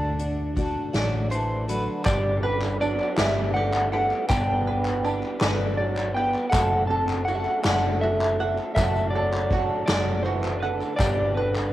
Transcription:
Already playing: D2 D3 A3 D4 F#4 A4
0.19 A3 D4 F#4, closed hi-hat
0.56 D3 A3 D4 F#4, kick, closed hi-hat
0.93 A1 D3 F#3 A3 D4 F#4 D5, snare, closed hi-hat
1.30 D3 E3 A3 D4 F#4 C5, closed hi-hat
1.68 D3 F#3 A3 D4 F#4 B4, closed hi-hat
2.05 G1 G2 D3 G3 B3 D4 G4 D5 G5, kick, clap, ride, tambourine
2.37 C3 A4
2.43 D3 B4, ride
2.61 clap, tambourine
2.80 F#3 B3 D4 D5, ride, tambourine
3.00 clap
3.17 G1 G2 D3 G3 B3 D4 G4 D5 E5, snare, clap, ride, tambourine
3.54 A3 G4 F#5, ride
3.73 clap
3.91 G3 A3 B3 D4 G4 F#5 B5, ride
4.11 clap
4.28 G1 G2 D3 G3 B3 D4 G4 G5, kick, clap, ride, tambourine
4.67 B4, ride
4.85 clap, tambourine
5.04 G3 B3 D4 G4, ride, tambourine
5.23 clap
5.40 G1 D3 B3 D4 B4 D5, snare, clap, ride, tambourine
5.44 G2 D3
5.77 F#3 D5, ride
5.97 clap
6.14 B3 D4 G4 G5, ride
6.18 G3
6.34 clap
6.50 F#1 F#3 A3 F#4 F#5, kick, clap, ride
6.54 A3 D4 A4, tambourine
6.87 C4 A4 A5, ride
7.09 clap, tambourine
7.25 F#3 A3 D4 F#4 F#5, ride, tambourine
7.30 G3 A4
7.35 A3 E5
7.40 F#5
7.45 clap
7.62 F#1 A3 D4 A4 D5 F#5, snare, clap, ride, tambourine
7.67 F#3
7.99 A3 E5, ride
8.03 F#4
8.21 clap
8.40 A3 D4 A4 F#5, ride
8.58 clap
8.74 F#1 F#3 A3 D4 F#4 A4 E5, kick, clap, ride, tambourine
8.96 tambourine
9.10 F#3 D5
9.14 A4, ride
9.33 clap
9.50 F#3 A3 D4 F#4 A4, kick, clap, ride
9.86 F#1 F#3 A3 D4 A4 D5, snare, clap, ride, tambourine
10.22 E3 F#4 C5, clap, ride
10.44 clap
10.60 D3 A4 B4 F#5, ride
10.64 A3 D4
10.82 clap, tambourine
10.96 G1 G2 G3 D5 G5, kick, clap, ride
11.00 D3 G3 B3 D4 G4, tambourine
11.35 D3 B4, ride
11.55 clap, tambourine

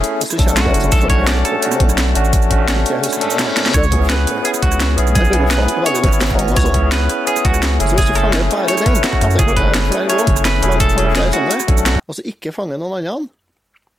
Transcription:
Already playing: A3 C#4 E4 G#4
0.04 closed hi-hat, cabasa
0.21 closed hi-hat, cabasa
0.30 cross-stick, cabasa
0.38 B1 A3 C#4 D4 A4, kick, closed hi-hat
0.47 A3 C#4 D4 A4, cabasa
0.57 F#4, snare, closed hi-hat, cabasa
0.63 A3 C#4 D4, kick, cross-stick
0.68 E4
0.74 F#1, closed hi-hat, cabasa
0.83 cabasa
0.92 B1 A4, kick, closed hi-hat, cabasa
1.01 cabasa
1.08 A3 C#4 D4 F#4 C#5, kick, closed hi-hat
1.16 A3 C#4 D4
1.21 F#4
1.27 D5, snare, closed hi-hat, cabasa
1.45 A4, cross-stick, closed hi-hat, cabasa
1.60 A3 C#4 D4, closed hi-hat, cabasa
1.65 F#4
1.72 cross-stick, cabasa
1.80 B1, kick, closed hi-hat
1.89 cross-stick, cabasa
1.98 snare, closed hi-hat, cabasa
2.14 A1 A3 C#4 D4 F#4, closed hi-hat, cabasa
2.25 cabasa
2.33 kick, closed hi-hat, cabasa
2.42 cabasa
2.49 A3 C#4 D4 F#4, kick, closed hi-hat
2.57 A3 C#4 D4
2.62 F#4
2.68 snare, closed hi-hat, cabasa
2.86 closed hi-hat, cabasa
3.04 closed hi-hat, reverse cymbal, cabasa
3.13 cross-stick, cabasa
3.20 A3 C#4 D4 A4, closed hi-hat
3.29 A3 C#4 D4 A4, cabasa
3.39 snare, closed hi-hat, cabasa
3.47 A3 C#4 D4 E4, cross-stick
3.57 snare, closed hi-hat, cabasa
3.66 snare, cabasa
3.74 C#2 C#5, kick, closed hi-hat, cabasa
3.83 cabasa
3.91 B3 C#4 E4 G#4, kick, closed hi-hat
3.99 B3 C#4 E4
4.03 G#4
4.10 B4, snare, closed hi-hat, cabasa
4.27 cross-stick, closed hi-hat, cabasa
4.42 B3 C#4 E4 G#4, closed hi-hat, cabasa
4.47 G#4
4.54 cross-stick, cabasa
4.62 C#2 F#4, kick, closed hi-hat
4.72 cross-stick, cabasa
4.80 snare, closed hi-hat, cabasa
4.97 B1 B3 C#4 E4 G#4, closed hi-hat, cabasa
5.07 cabasa
5.15 G#4, kick, closed hi-hat, cabasa
5.25 cabasa
5.32 B3 C#4 E4 G#4, closed hi-hat
5.40 B3 C#4 E4
5.45 G#4
5.51 B4, snare, closed hi-hat, cabasa
5.68 closed hi-hat, cabasa
5.86 C#5, closed hi-hat, cabasa
5.95 cross-stick, cabasa
6.02 G#1 B3 C#4 E4 C#5, kick, closed hi-hat
6.12 B3 C#4 E4 C#5, cabasa
6.21 snare, closed hi-hat, cabasa
6.28 B3 C#4 E4, kick, cross-stick
6.33 F#4
6.39 G#1, closed hi-hat, cabasa
6.48 cabasa
6.56 C#2 C#5, kick, closed hi-hat, cabasa
6.66 cabasa
6.73 B3 C#4 E4 G#4, kick, closed hi-hat
6.81 B3 C#4 E4
6.86 G#4
6.92 B4, snare, closed hi-hat, cabasa
7.09 cross-stick, closed hi-hat, cabasa
7.25 B3 C#4 E4 G#4, closed hi-hat, cabasa
7.30 G#4
7.36 cross-stick, cabasa
7.45 C#2 F#4, kick, closed hi-hat
7.54 cross-stick, cabasa
7.63 snare, closed hi-hat, cabasa
7.79 F#1 A3 C#4 E4 G#4, closed hi-hat, cabasa
7.89 cabasa
7.98 G#4, kick, closed hi-hat, cabasa
8.07 cabasa
8.14 A3 C#4 E4 G#4 A4, closed hi-hat
8.22 A3 C#4 E4
8.27 G#4
8.33 B4, snare, closed hi-hat, cabasa
8.51 closed hi-hat, cabasa
8.68 C#5, closed hi-hat, cabasa
8.77 cross-stick, cabasa
8.85 A3 C#4 E4 B4, kick, closed hi-hat
8.94 A3 C#4 E4 B4, cabasa
9.04 F#4, snare, closed hi-hat, cabasa
9.10 A3 C#4 E4, kick, cross-stick
9.15 F#4
9.21 F#2, cross-stick, closed hi-hat, cabasa
9.30 cabasa
9.39 F#1 G#4, kick, closed hi-hat, cabasa
9.48 cabasa
9.55 A3 C#4 E4 G#4 B4, kick, closed hi-hat
9.63 A3 C#4 E4
9.68 G#4
9.74 snare, closed hi-hat, cabasa
9.92 cross-stick, closed hi-hat, cabasa
10.07 A3 C#4 E4 C#5, closed hi-hat, cabasa
10.12 G#4
10.19 cross-stick, cabasa
10.27 F#1, kick, closed hi-hat
10.36 cross-stick, cabasa
10.45 B4, snare, closed hi-hat, cabasa
10.61 E1 A3 C#4 E4 G#4, closed hi-hat, cabasa
10.72 cabasa
10.80 A4, kick, closed hi-hat, cabasa
10.89 cabasa
10.96 A3 C#4 E4 G#4, closed hi-hat
11.04 A3 C#4 E4
11.09 G#4
11.15 G#4, snare, closed hi-hat, cabasa
11.33 F#4, closed hi-hat, cabasa
11.51 closed hi-hat, cabasa
11.60 cross-stick, cabasa
11.67 B1 A3 C#4 D4 A4, kick, closed hi-hat
11.76 A3 C#4 D4 A4, cabasa
11.86 F#4, snare, closed hi-hat, cabasa
11.93 A3 C#4 D4, kick, cross-stick

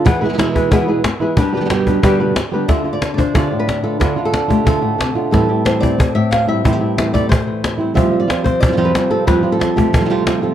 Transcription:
0.05 E3 B3 E4 G#4 B4, muted nylon-string guitar stroke, cajon bass
0.21 B2 E3 G#3 B3 E4 G#4 B4, cajon slap
0.25 B2 E3 G#3 B3 E4
0.29 B2 G#3 B3 E4
0.34 E2 E3 G#3 B3 E4
0.38 B2 E3 G#3 B3 E4, muted nylon-string guitar stroke, cajon slap
0.55 E4 G#4 B4, cajon bass
0.71 E2 B2 E3 G#3 B3 E4 G#4 B4, cajon bass
0.88 E4 G#4 B4
1.04 muted nylon-string guitar stroke, cajon slap
1.20 E3 G#3 B3 E4 G#4 B4
1.37 G3 D4 G4 B4, muted nylon-string guitar stroke, cajon bass
1.53 B2 D3 G3 B3 D4 G4 B4
1.57 B2 B3 G4
1.61 D3 G3 B3 G4
1.65 B2 D3 G3 B3 G4
1.70 G2 B2 D3 G3 B3 G4, muted nylon-string guitar stroke, cajon slap
1.87 D4 G4 B4, cajon bass
2.02 G2 B2 D3 G3 B3 D4 G4 B4, cajon bass
2.20 D4 G4 B4
2.35 muted nylon-string guitar stroke, cajon slap
2.52 D3 G3 B3 D4 G4 B4
2.68 D3 A3 D4 F4 E5, cajon bass, cajon slap
2.84 A3 D4 F4, cajon slap
2.93 D5
3.02 muted nylon-string guitar stroke, cajon slap
3.14 D4 D5
3.18 A3 D4 F4 C5, cajon bass
3.34 D3 A3 D4 F4 D5, cajon bass
3.51 A2 A3 D4 F4
3.60 B4
3.67 muted nylon-string guitar stroke, cajon slap
3.84 A3 D4 F4 A4
4.00 D3 A3 D4 F4 B4, cajon bass, cajon slap
4.16 A3 D4 F4
4.25 A4
4.33 D4, muted nylon-string guitar stroke, cajon slap
4.48 A3 D4 F4 G4, cajon bass
4.65 D3 A3 D4 F4 A4, cajon bass
4.82 A2 A3 D4 F4
4.98 C3, muted nylon-string guitar stroke, cajon slap
5.15 B2 A3 D4 F4
5.31 A2 E3 G3 C4 E4 A4, cajon bass, cajon slap
5.49 G3 C4 E4 G4, cajon slap
5.65 E3 G3 C4 E4 C5, cajon slap
5.80 G3 C4 E4 D5, cajon bass
5.98 A4, muted nylon-string guitar stroke, cajon bass
6.15 A2 E5
6.31 F5, cajon slap
6.48 G3 C4 E4 E5
6.64 A2 E3 G3 C4 E4, cajon bass
6.73 G4
6.80 G3 C4 E4 G4, cajon slap
6.97 E3 G3 C4 E4, cajon slap
7.13 G3 A3 C4 E4 D5, cajon bass
7.29 C5, muted nylon-string guitar stroke, cajon bass
7.47 E3
7.64 cajon slap
7.78 G3 C4 E4 C5
7.94 F2 A2 F3 G3 C4 F4 E5, cajon bass
8.11 F3 G3 C4 F4
8.20 D5
8.28 F3 G3 C4 F4, cajon slap
8.44 C4 C5, cajon bass
8.60 D5, muted nylon-string guitar stroke, cajon bass
8.68 A2 F3 G3 C4 F4
8.73 A2 F3 G3 C4 F4
8.77 F2 A2 C3 F3 G3 C4 F4
8.85 B4
8.93 F3 G3 C4 F4, cajon slap
9.10 F3 G3 C4 F4 A4
9.27 F2 A2 F3 G3 C4 F4 B4, cajon bass, cajon slap
9.43 F3 G3 C4 F4 G4
9.52 A4
9.59 F3 G3 C4 F4, cajon slap
9.76 A3 G4, cajon bass
9.93 A2 F3 A4, muted nylon-string guitar stroke, cajon bass
9.97 A2 G3 C4 F4
10.01 F3 G3 C4 F4
10.05 A2 C3 F3 G3 C4 F4
10.10 F2 A2 F3 G3 C4 F4
10.25 F3 G3 C4 F4, cajon slap
10.42 F3 G3 C4 F4 A4

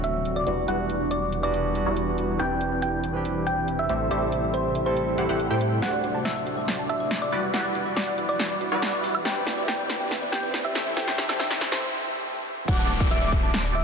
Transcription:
Already playing: D1 C3 D3 F#3 A3 C4 D4 F#4 C5 D5
0.04 E5, closed hi-hat
0.25 closed hi-hat
0.36 D5
0.46 E1 E3 G3 B3 D4 E4 F#4 B4 D5, closed hi-hat
0.66 E1 E3 G3 B3 D4 E4 F#4 B4 D5 F#5, closed hi-hat
0.90 closed hi-hat
1.11 D5, closed hi-hat
1.32 closed hi-hat
1.42 E3 G3 B3 D4 F#4 D5
1.54 closed hi-hat
1.73 E3 G3 B3 D4, closed hi-hat
1.77 F#4
1.86 E1 G3 E4 F#4 B4 D5
1.97 closed hi-hat
2.18 closed hi-hat
2.37 E1 C3 E3 C4 D4 E4 G4 B4 D5 G5, closed hi-hat
2.41 G4
2.61 closed hi-hat
2.82 G5, closed hi-hat
3.04 closed hi-hat
3.13 E3 C4 D4 G4 B4
3.25 closed hi-hat
3.47 G5, closed hi-hat
3.68 closed hi-hat
3.79 E5
3.89 A1 G3 A3 C4 E4 G4 A4 C5 E5, closed hi-hat
4.09 A1 G3 A3 C4 E4 G4 C5 D5 E5, closed hi-hat
4.13 A4
4.32 closed hi-hat
4.54 C5, closed hi-hat
4.75 closed hi-hat
4.85 G3 A3 C4 E4 A4 C5
4.97 closed hi-hat
5.16 A1 G3 A3 C4 E4 G4 C5 F#5, closed hi-hat
5.20 A4
5.29 A1 A3 E4 G4 C5 F#5
5.40 closed hi-hat
5.50 A2 A3 E4 G4 C5 G5
5.61 closed hi-hat
5.82 D1 F#3 A3 D4 F#4 C5 D5 F#5, snare, closed hi-hat, riser
5.93 D5
6.04 F#4, closed hi-hat
6.15 A5
6.25 E5 A5, snare, closed hi-hat
6.36 D5
6.47 F#4, closed hi-hat
6.58 D5
6.68 F#4, snare, closed hi-hat
6.79 A5
6.89 E5 A5, closed hi-hat
7.00 D5
7.11 F#4, snare, closed hi-hat
7.22 D5
7.32 E1 E3 G3 E4 F#4 B4 D5, open hi-hat
7.43 F#5
7.54 E1 G3 E4 F#4 B4 D5 F#5, snare, closed hi-hat
7.65 D5
7.75 F#4, closed hi-hat
7.86 D5
7.97 F#4 D5, snare, closed hi-hat
8.07 F#5
8.18 F#5, closed hi-hat
8.29 D5
8.39 F#4, snare, closed hi-hat
8.50 D5
8.61 F#4, closed hi-hat
8.72 E1 G3 E4 F#4 B4 D5 F#5
8.82 F#5, snare, closed hi-hat
8.93 D5
9.04 F#4, open hi-hat
9.15 D5, high woodblock
9.25 E1 C3 C4 E4 G4 B4 D5 G5, snare, closed hi-hat
9.36 G5
9.46 G5, snare, closed hi-hat
9.57 D5
9.68 G4 G5, snare, closed hi-hat
9.79 D5
9.89 G4, snare, closed hi-hat
10.00 G5
10.11 G5, snare, closed hi-hat
10.22 D5
10.32 G4 G5, snare, closed hi-hat
10.43 D5
10.54 G4, snare, closed hi-hat
10.65 E5 G5
10.75 A1 G3 A3 E4 G4 C5 E5 A5, snare, open hi-hat
10.86 E5
10.96 A1 A3 E4 G4 C5 E5 G5, snare, closed hi-hat
11.07 E5, snare
11.18 G4, snare, closed hi-hat
11.29 A5, snare, high woodblock
11.39 E5 A5, snare, closed hi-hat
11.50 E5, snare
11.61 G4, snare, closed hi-hat
11.72 C5 E5, snare
12.68 D1 A3 D4 F#4 C5 D5 F#5 D6, kick, closed hi-hat, crash, downlifter
12.79 A5
12.89 A5, closed hi-hat
13.00 D5, kick
13.11 F#4 E5, closed hi-hat
13.22 D5
13.32 F#4, kick, closed hi-hat
13.43 A5
13.54 A5, snare, closed hi-hat
13.64 D5
13.75 F#4 E5, closed hi-hat

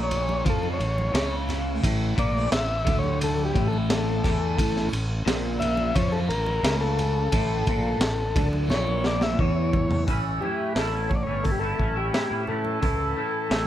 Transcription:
Already playing: A#1 A#2 C#3 E3 A3 E4
0.03 C#5
0.11 ride, low conga
0.29 high conga
0.44 F2 C#3 F3, kick, ride, low conga
0.50 A4
0.63 high conga
0.73 C#5
0.79 A1 A2, ride
0.98 high conga
1.10 C#2 E3
1.14 C#3, snare, ride
1.49 snare, ride, low conga
1.72 A3
1.83 A1 A2, kick, ride
2.16 A#1 A#2 D5, kick, ride
2.33 A3
2.52 A1 A2 E5, snare, ride
2.85 D2 D3, kick, ride, low conga
2.96 A2 C#5
3.04 high conga
3.21 A4, ride, low conga
3.38 high conga
3.45 G4
3.54 A1 A2, kick, ride
3.58 E3
3.67 A4
3.73 high conga
3.90 A4, snare, ride
4.21 E2 E3 A3, kick, low conga
4.25 snare, ride
4.58 A1 A2, kick, ride
4.77 snare
4.84 C#4
4.92 A1 A2, ride
5.26 A#1 A#2, snare, ride
5.48 C#3
5.60 E5, ride, low conga
5.77 high conga
5.95 F2 F3 C#5, kick, ride, low conga
6.10 E3 A4, high conga
6.29 A1 A2 A#4, ride
6.46 high conga
6.63 C#2 C#3, snare, ride
6.72 A3
6.81 A4
6.99 ride, low conga
7.32 A1 A2 A3, kick, ride
7.66 A#1 A#2, kick, ride, low conga
7.99 A1 A2, snare, ride
8.35 D2 D3, kick, ride, low conga
8.53 high conga
8.60 E3
8.68 A#1 A#2 C#5, snare, high conga, low conga
8.87 high conga
9.04 D5, snare
9.21 A3 E5, snare, high conga
9.39 E2 E3 C#5, kick
9.73 kick, low conga
9.85 A3
9.91 floor tom
10.07 A1 A2 E3 A3 C#4 E4, kick, open hi-hat
10.41 E3 A3 C#4 E4 G4, high conga
10.75 A1 A2 E3 A3 C#4 E4 A4, snare, open hi-hat
10.92 A3 C#4 E4
11.09 C#5, muted clean electric guitar stroke, kick, low conga
11.15 D5
11.23 G1 E4 C#5
11.28 A3 C#4
11.44 A4, kick, open hi-hat
11.52 G4
11.59 A3 C#4 E4 A4
11.78 A1 E3 A3 C#4 E4, kick, high conga
11.96 A3 C#4 E4 G4
12.12 A2 E3 A3 C#4 E4, snare, open hi-hat
12.30 A2 A3 C#4 E4
12.47 E3 A3 C#4 E4 A4, low conga
12.64 high conga
12.80 C#2 A2 E3 A3 C#4 E4 A4, kick, open hi-hat
13.15 E3 A3 C#4 E4
13.50 A1 A2 E3 A3 C#4 E4, snare, open hi-hat

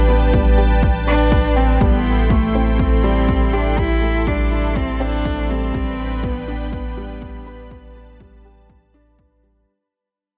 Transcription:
Already playing: A1 G3 B3 D4 B4 G5 A5
0.08 B3, shaker
0.21 shaker
0.33 G3, kick, shaker
0.46 shaker
0.58 G4, shaker
0.70 shaker
0.82 kick, shaker
0.95 shaker
1.07 D4 B4, shaker
1.19 shaker
1.32 B4, kick, shaker
1.44 shaker
1.56 C4 G5, shaker
1.69 shaker
1.81 A1 G3 B3 E4 A4 G5 C6, kick, shaker
1.93 shaker
2.06 shaker
2.18 shaker
2.30 A3, kick, shaker
2.43 shaker
2.55 C4, shaker
2.67 shaker
2.79 A3 C4, kick, shaker
2.92 shaker
3.04 G3, shaker
3.16 shaker
3.28 kick, shaker
3.41 shaker
3.53 D4 G4, shaker
3.65 shaker
3.78 E4 G4 A5, kick, shaker
3.90 shaker
4.02 A3, shaker
4.15 shaker
4.27 G3 D4, kick, shaker
4.39 shaker
4.51 E4, shaker
4.64 shaker
4.76 C4, kick, shaker
4.88 shaker
5.00 C4 D4, shaker
5.13 shaker
5.25 A3, kick, shaker
5.37 shaker
5.50 G3 C4, shaker
5.62 shaker
5.74 A1 G3 D4 B4 G5 B5, kick, shaker
5.87 shaker
5.99 shaker
6.11 shaker
6.23 B3, kick, shaker
6.36 shaker
6.48 B3 D4, shaker
6.60 shaker
6.72 B3, kick, shaker
6.85 shaker
6.97 G3, shaker
7.10 shaker
7.22 kick, shaker
7.34 shaker
7.46 B4, shaker
7.59 shaker
7.71 B4 A5, kick, shaker
7.83 shaker
7.95 B3, shaker
8.08 shaker
8.20 G3, kick, shaker
8.33 shaker
8.45 G4, shaker
8.58 shaker
8.70 kick, shaker
8.82 shaker
8.94 D4, shaker
9.07 shaker
9.18 B3, kick, shaker
9.31 shaker
9.43 G3, shaker
9.56 shaker

